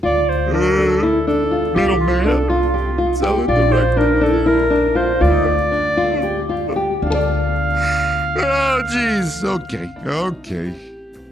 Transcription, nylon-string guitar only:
X:1
M:7/8
L:1/8
Q:1/4=119
K:Dm
V:1 name="Nylon-string guitar"
F2 D D E D F | F2 D F G F G | F2 D D E D F | F2 D F G F G |
[DFAd]6- [DFAd]- | [DFAd]6- [DFAd] |]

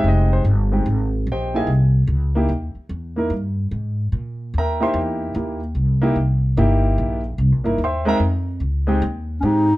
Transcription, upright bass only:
X:1
M:4/4
L:1/8
Q:"Swing" 1/4=147
K:Cphr
V:1 name="Upright bass" clef=bass
F,,,2 G,,,2 A,,,2 B,,,2 | C,,2 D,,2 ^D,, z =E,,2 | G,,2 A,,2 B,,2 ^D,,2 | =E,,2 ^D,,2 C,,2 C,,2 |
G,,,2 B,,,2 (3C,, B,,, G,,, ^D,,2 | F,,2 D,,2 E,,2 A,,2 |]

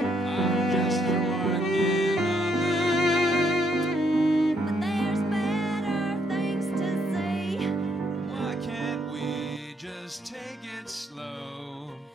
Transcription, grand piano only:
X:1
M:4/4
L:1/8
Q:1/4=49
K:Gphr
V:1 name="Grand piano" clef=bass
(3G,, [F,G,D] [F,G,D] (3[F,G,D] [F,G,D] [F,G,D] (3A,, [E,C] [E,C] (3[E,C] [E,C] [E,C] | (3G,, [E,C] [E,C] (3[E,C] [E,C] [E,C] (3G,, [D,=B,D] [D,B,D] (3[D,B,D] [D,B,D] [D,B,D] |]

